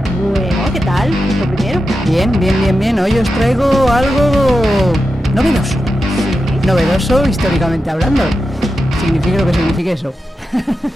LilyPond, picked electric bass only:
\new Staff \with { instrumentName = "Picked electric bass" } { \clef bass \time 4/4 \key c \phrygian \tempo 4 = 98 c,,8 c,,16 aes,,16 c,,16 c,,16 c,,16 g,,8 c,,16 c,,16 c,,16 c,,16 c,,16 c,,16 c,,16 | c,,16 c,,8 r16 c,,16 des,,16 c,,8 c,,16 c,,16 ees,,16 c,,16 c,,16 c,,16 des,,16 c,,16 | c,,8 c,,16 aes,,16 c,,16 c,,16 c,,16 g,,8 c,,16 c,,16 c,,16 c,,16 c,,16 c,,16 c,,16 | c,,16 c,,8 r16 c,,16 des,,16 c,,8 c,,16 c,,16 ees,,16 c,,16 c,,16 c,,16 des,,16 c,,16 | }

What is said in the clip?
Bueno, ¿qué tal? Lo primero. Bien, bien, bien, bien. Hoy os traigo algo novedoso. Sí. Novedoso históricamente hablando. Significa lo que signifique eso.